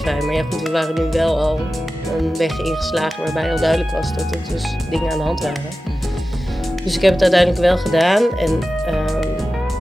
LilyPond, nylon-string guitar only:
\new Staff \with { instrumentName = "Nylon-string guitar" } { \time 4/4 \key gis \minor \tempo 4 = 98 <e gis b dis' gis'>16 r8 <e gis b dis' gis'>16 r8. <e gis b dis' b'>16 r8 <dis e gis b b'>8. <e gis b dis' b'>8. | <dis fis gis b fis'>16 r8 <dis fis gis b fis'>16 r8. <dis fis gis b gis'>16 r8 <dis fis gis b fis'>8. <dis fis gis b fis'>8. | <e fis ais cis' fis'>16 r8 <e fis ais cis' fis'>16 r8. <e fis ais cis' gis'>16 r8 <e fis ais cis' fis'>8. <e fis ais cis' fis'>8. | <fis gis b dis' gis'>16 r8 <fis gis b dis' gis'>16 r8. <fis gis b dis' b'>16 r8 <fis gis b dis' gis'>8. <fis gis b dis' gis'>8. | }